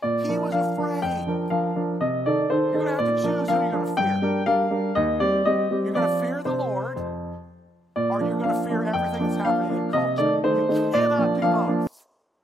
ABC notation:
X:1
M:4/4
L:1/8
Q:1/4=121
K:Bb
V:1 name="Grand piano"
d2 f2 g2 f2 | e d c2 d2 f2 | g2 f2 e d e2 | d2 c4 z2 |
d2 f2 g2 f2 | e d c2 d2 f2 |]
V:2 name="Grand piano"
B,, [F,DB] [F,DB] [F,DB] F,, [F,DB] [F,DB] [F,DB] | C, [E,EA] [E,EA] [E,EA] B,, [F,DB] [F,DB] [F,DB] | G,, [G,DB] [G,DB] [G,DB] E,, [G,CG] [G,CG] [G,CG] | [F,CF]2 C,2 F,,2 z2 |
B,, [F,B,D] [F,B,D] [F,B,D] F,, [F,B,D] [F,B,D] [F,B,D] | C, [E,A,E] [E,A,E] [E,A,E] B,, [F,B,D] [F,B,D] [F,B,D] |]